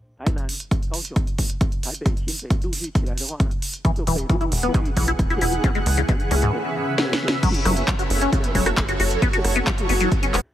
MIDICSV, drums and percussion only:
0, 0, Header, 1, 2, 480
1, 0, Start_track
1, 0, Key_signature, 3, "minor"
1, 0, Tempo, 447761
1, 285, Time_signature, 4, 2, 24, 8
1, 11170, End_track
2, 0, Start_track
2, 0, Title_t, "Drums"
2, 284, Note_on_c, 9, 36, 114
2, 284, Note_on_c, 9, 42, 51
2, 391, Note_off_c, 9, 36, 0
2, 392, Note_off_c, 9, 42, 0
2, 405, Note_on_c, 9, 42, 26
2, 512, Note_off_c, 9, 42, 0
2, 525, Note_on_c, 9, 46, 100
2, 632, Note_off_c, 9, 46, 0
2, 645, Note_on_c, 9, 42, 52
2, 752, Note_off_c, 9, 42, 0
2, 764, Note_on_c, 9, 36, 109
2, 765, Note_on_c, 9, 42, 53
2, 872, Note_off_c, 9, 36, 0
2, 872, Note_off_c, 9, 42, 0
2, 885, Note_on_c, 9, 42, 26
2, 992, Note_off_c, 9, 42, 0
2, 1004, Note_on_c, 9, 46, 103
2, 1111, Note_off_c, 9, 46, 0
2, 1125, Note_on_c, 9, 42, 54
2, 1232, Note_off_c, 9, 42, 0
2, 1244, Note_on_c, 9, 42, 52
2, 1245, Note_on_c, 9, 36, 114
2, 1351, Note_off_c, 9, 42, 0
2, 1352, Note_off_c, 9, 36, 0
2, 1365, Note_on_c, 9, 42, 27
2, 1472, Note_off_c, 9, 42, 0
2, 1484, Note_on_c, 9, 46, 101
2, 1485, Note_on_c, 9, 36, 60
2, 1592, Note_off_c, 9, 36, 0
2, 1592, Note_off_c, 9, 46, 0
2, 1605, Note_on_c, 9, 42, 53
2, 1712, Note_off_c, 9, 42, 0
2, 1724, Note_on_c, 9, 42, 54
2, 1725, Note_on_c, 9, 36, 119
2, 1831, Note_off_c, 9, 42, 0
2, 1832, Note_off_c, 9, 36, 0
2, 1844, Note_on_c, 9, 42, 26
2, 1952, Note_off_c, 9, 42, 0
2, 1964, Note_on_c, 9, 46, 101
2, 2072, Note_off_c, 9, 46, 0
2, 2085, Note_on_c, 9, 42, 54
2, 2192, Note_off_c, 9, 42, 0
2, 2205, Note_on_c, 9, 36, 120
2, 2205, Note_on_c, 9, 42, 52
2, 2312, Note_off_c, 9, 36, 0
2, 2312, Note_off_c, 9, 42, 0
2, 2326, Note_on_c, 9, 42, 26
2, 2433, Note_off_c, 9, 42, 0
2, 2445, Note_on_c, 9, 46, 107
2, 2552, Note_off_c, 9, 46, 0
2, 2565, Note_on_c, 9, 42, 52
2, 2673, Note_off_c, 9, 42, 0
2, 2685, Note_on_c, 9, 36, 117
2, 2686, Note_on_c, 9, 42, 52
2, 2792, Note_off_c, 9, 36, 0
2, 2793, Note_off_c, 9, 42, 0
2, 2805, Note_on_c, 9, 42, 25
2, 2912, Note_off_c, 9, 42, 0
2, 2925, Note_on_c, 9, 46, 109
2, 3032, Note_off_c, 9, 46, 0
2, 3045, Note_on_c, 9, 42, 53
2, 3152, Note_off_c, 9, 42, 0
2, 3164, Note_on_c, 9, 36, 118
2, 3165, Note_on_c, 9, 42, 53
2, 3272, Note_off_c, 9, 36, 0
2, 3272, Note_off_c, 9, 42, 0
2, 3285, Note_on_c, 9, 42, 27
2, 3392, Note_off_c, 9, 42, 0
2, 3404, Note_on_c, 9, 46, 109
2, 3511, Note_off_c, 9, 46, 0
2, 3524, Note_on_c, 9, 42, 49
2, 3632, Note_off_c, 9, 42, 0
2, 3644, Note_on_c, 9, 36, 121
2, 3645, Note_on_c, 9, 42, 52
2, 3751, Note_off_c, 9, 36, 0
2, 3752, Note_off_c, 9, 42, 0
2, 3765, Note_on_c, 9, 42, 26
2, 3872, Note_off_c, 9, 42, 0
2, 3884, Note_on_c, 9, 46, 105
2, 3991, Note_off_c, 9, 46, 0
2, 4004, Note_on_c, 9, 42, 51
2, 4111, Note_off_c, 9, 42, 0
2, 4124, Note_on_c, 9, 36, 119
2, 4124, Note_on_c, 9, 42, 50
2, 4231, Note_off_c, 9, 36, 0
2, 4231, Note_off_c, 9, 42, 0
2, 4244, Note_on_c, 9, 42, 25
2, 4352, Note_off_c, 9, 42, 0
2, 4364, Note_on_c, 9, 46, 107
2, 4472, Note_off_c, 9, 46, 0
2, 4485, Note_on_c, 9, 42, 52
2, 4592, Note_off_c, 9, 42, 0
2, 4604, Note_on_c, 9, 36, 119
2, 4605, Note_on_c, 9, 42, 51
2, 4711, Note_off_c, 9, 36, 0
2, 4712, Note_off_c, 9, 42, 0
2, 4725, Note_on_c, 9, 42, 24
2, 4832, Note_off_c, 9, 42, 0
2, 4844, Note_on_c, 9, 46, 110
2, 4951, Note_off_c, 9, 46, 0
2, 4964, Note_on_c, 9, 42, 50
2, 5071, Note_off_c, 9, 42, 0
2, 5083, Note_on_c, 9, 42, 52
2, 5084, Note_on_c, 9, 36, 119
2, 5191, Note_off_c, 9, 36, 0
2, 5191, Note_off_c, 9, 42, 0
2, 5204, Note_on_c, 9, 42, 25
2, 5311, Note_off_c, 9, 42, 0
2, 5324, Note_on_c, 9, 36, 64
2, 5324, Note_on_c, 9, 46, 109
2, 5431, Note_off_c, 9, 36, 0
2, 5431, Note_off_c, 9, 46, 0
2, 5444, Note_on_c, 9, 42, 50
2, 5551, Note_off_c, 9, 42, 0
2, 5564, Note_on_c, 9, 36, 126
2, 5564, Note_on_c, 9, 42, 50
2, 5671, Note_off_c, 9, 36, 0
2, 5672, Note_off_c, 9, 42, 0
2, 5684, Note_on_c, 9, 42, 25
2, 5792, Note_off_c, 9, 42, 0
2, 5804, Note_on_c, 9, 46, 104
2, 5911, Note_off_c, 9, 46, 0
2, 5924, Note_on_c, 9, 42, 49
2, 6031, Note_off_c, 9, 42, 0
2, 6044, Note_on_c, 9, 36, 121
2, 6044, Note_on_c, 9, 42, 49
2, 6151, Note_off_c, 9, 36, 0
2, 6151, Note_off_c, 9, 42, 0
2, 6164, Note_on_c, 9, 42, 24
2, 6271, Note_off_c, 9, 42, 0
2, 6283, Note_on_c, 9, 46, 105
2, 6391, Note_off_c, 9, 46, 0
2, 6404, Note_on_c, 9, 42, 50
2, 6511, Note_off_c, 9, 42, 0
2, 6524, Note_on_c, 9, 42, 50
2, 6525, Note_on_c, 9, 36, 118
2, 6631, Note_off_c, 9, 42, 0
2, 6632, Note_off_c, 9, 36, 0
2, 6644, Note_on_c, 9, 42, 24
2, 6751, Note_off_c, 9, 42, 0
2, 6764, Note_on_c, 9, 46, 108
2, 6871, Note_off_c, 9, 46, 0
2, 6884, Note_on_c, 9, 42, 49
2, 6991, Note_off_c, 9, 42, 0
2, 7484, Note_on_c, 9, 38, 67
2, 7591, Note_off_c, 9, 38, 0
2, 7644, Note_on_c, 9, 38, 78
2, 7751, Note_off_c, 9, 38, 0
2, 7804, Note_on_c, 9, 38, 94
2, 7912, Note_off_c, 9, 38, 0
2, 7965, Note_on_c, 9, 36, 120
2, 7965, Note_on_c, 9, 42, 67
2, 7965, Note_on_c, 9, 49, 96
2, 8072, Note_off_c, 9, 36, 0
2, 8072, Note_off_c, 9, 42, 0
2, 8072, Note_off_c, 9, 49, 0
2, 8085, Note_on_c, 9, 42, 67
2, 8192, Note_off_c, 9, 42, 0
2, 8206, Note_on_c, 9, 37, 57
2, 8206, Note_on_c, 9, 46, 105
2, 8313, Note_off_c, 9, 37, 0
2, 8313, Note_off_c, 9, 46, 0
2, 8326, Note_on_c, 9, 42, 66
2, 8433, Note_off_c, 9, 42, 0
2, 8445, Note_on_c, 9, 36, 117
2, 8446, Note_on_c, 9, 39, 120
2, 8446, Note_on_c, 9, 42, 68
2, 8552, Note_off_c, 9, 36, 0
2, 8553, Note_off_c, 9, 39, 0
2, 8553, Note_off_c, 9, 42, 0
2, 8566, Note_on_c, 9, 42, 67
2, 8673, Note_off_c, 9, 42, 0
2, 8686, Note_on_c, 9, 46, 109
2, 8793, Note_off_c, 9, 46, 0
2, 8806, Note_on_c, 9, 42, 70
2, 8913, Note_off_c, 9, 42, 0
2, 8925, Note_on_c, 9, 36, 114
2, 8926, Note_on_c, 9, 42, 67
2, 9032, Note_off_c, 9, 36, 0
2, 9033, Note_off_c, 9, 42, 0
2, 9046, Note_on_c, 9, 42, 70
2, 9153, Note_off_c, 9, 42, 0
2, 9165, Note_on_c, 9, 36, 61
2, 9165, Note_on_c, 9, 46, 107
2, 9272, Note_off_c, 9, 36, 0
2, 9272, Note_off_c, 9, 46, 0
2, 9286, Note_on_c, 9, 37, 75
2, 9286, Note_on_c, 9, 42, 68
2, 9393, Note_off_c, 9, 37, 0
2, 9393, Note_off_c, 9, 42, 0
2, 9405, Note_on_c, 9, 36, 119
2, 9405, Note_on_c, 9, 39, 125
2, 9405, Note_on_c, 9, 42, 67
2, 9512, Note_off_c, 9, 36, 0
2, 9512, Note_off_c, 9, 39, 0
2, 9512, Note_off_c, 9, 42, 0
2, 9525, Note_on_c, 9, 42, 66
2, 9632, Note_off_c, 9, 42, 0
2, 9645, Note_on_c, 9, 46, 104
2, 9752, Note_off_c, 9, 46, 0
2, 9765, Note_on_c, 9, 42, 66
2, 9873, Note_off_c, 9, 42, 0
2, 9885, Note_on_c, 9, 36, 123
2, 9885, Note_on_c, 9, 42, 67
2, 9992, Note_off_c, 9, 36, 0
2, 9992, Note_off_c, 9, 42, 0
2, 10005, Note_on_c, 9, 42, 67
2, 10112, Note_off_c, 9, 42, 0
2, 10125, Note_on_c, 9, 37, 58
2, 10125, Note_on_c, 9, 46, 107
2, 10232, Note_off_c, 9, 37, 0
2, 10232, Note_off_c, 9, 46, 0
2, 10245, Note_on_c, 9, 42, 64
2, 10353, Note_off_c, 9, 42, 0
2, 10365, Note_on_c, 9, 36, 123
2, 10365, Note_on_c, 9, 39, 124
2, 10365, Note_on_c, 9, 42, 65
2, 10472, Note_off_c, 9, 36, 0
2, 10472, Note_off_c, 9, 39, 0
2, 10472, Note_off_c, 9, 42, 0
2, 10485, Note_on_c, 9, 42, 66
2, 10592, Note_off_c, 9, 42, 0
2, 10604, Note_on_c, 9, 46, 108
2, 10712, Note_off_c, 9, 46, 0
2, 10725, Note_on_c, 9, 42, 67
2, 10832, Note_off_c, 9, 42, 0
2, 10845, Note_on_c, 9, 36, 117
2, 10845, Note_on_c, 9, 42, 70
2, 10952, Note_off_c, 9, 36, 0
2, 10952, Note_off_c, 9, 42, 0
2, 10965, Note_on_c, 9, 42, 68
2, 11072, Note_off_c, 9, 42, 0
2, 11085, Note_on_c, 9, 37, 59
2, 11085, Note_on_c, 9, 39, 62
2, 11085, Note_on_c, 9, 46, 110
2, 11170, Note_off_c, 9, 37, 0
2, 11170, Note_off_c, 9, 39, 0
2, 11170, Note_off_c, 9, 46, 0
2, 11170, End_track
0, 0, End_of_file